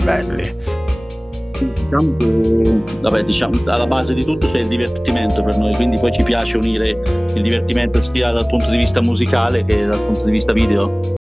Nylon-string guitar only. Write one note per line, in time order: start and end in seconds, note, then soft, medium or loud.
0.01 0.87 A#2 medium
0.01 0.45 F#3 medium
0.01 0.45 C#4 medium
0.01 0.45 F4 medium
0.67 1.52 C#4 medium
0.67 1.52 G#4 medium
0.67 1.52 C5 medium
0.89 1.55 A#3 medium
1.55 2.18 G3 medium
1.55 2.18 C#4 medium
1.78 2.64 D#3 medium
2.22 2.64 G3 soft
2.22 2.64 C#4 medium
2.22 2.64 E4 medium
2.66 3.52 G#2 soft
2.66 3.06 F3 medium
2.66 3.07 C4 soft
2.66 3.07 D#4 medium
3.10 3.72 F3 medium
3.10 3.72 C4 medium
3.10 3.73 D#4 medium
3.55 4.40 D#3 medium
3.76 4.39 F3 medium
3.76 4.39 C4 medium
3.76 4.39 D#4 medium
4.42 5.28 F3 soft
4.42 4.86 C4 medium
4.42 4.86 D#4 soft
4.42 4.86 A4 medium
5.08 5.70 C4 medium
5.08 5.71 D#4 medium
5.08 5.71 A4 medium
5.30 6.16 C3 medium
5.74 6.15 C4 soft
5.74 6.15 D#4 soft
5.74 6.15 A4 medium
6.18 7.04 A#2 medium
6.18 6.31 G#3 soft
6.18 6.32 C#4 medium
6.18 6.32 F4 medium
6.41 7.03 G#3 medium
6.41 7.04 C#4 medium
6.41 7.04 F4 medium
7.07 7.93 F3 medium
7.07 7.92 G#3 medium
7.07 7.92 C#4 medium
7.07 7.92 F4 medium
7.95 8.81 C#3 medium
7.95 8.58 B3 medium
7.95 8.58 E4 soft
7.95 8.58 G#4 medium
8.62 9.24 A#3 medium
8.62 9.24 E4 medium
8.62 9.24 G#4 medium
8.84 9.69 F#3 medium
9.28 9.70 A#3 medium
9.28 9.70 E4 medium
9.28 9.70 G#4 medium
9.72 10.57 B2 medium
9.72 9.90 A#3 soft
9.72 9.90 D#4 medium
9.72 9.90 F4 medium
9.94 10.56 A#3 medium
9.94 10.56 D#4 medium
9.94 10.57 F4 medium
10.60 11.17 F#2 medium
10.60 11.17 A#3 medium
10.60 11.17 D#4 medium
10.60 11.17 F4 medium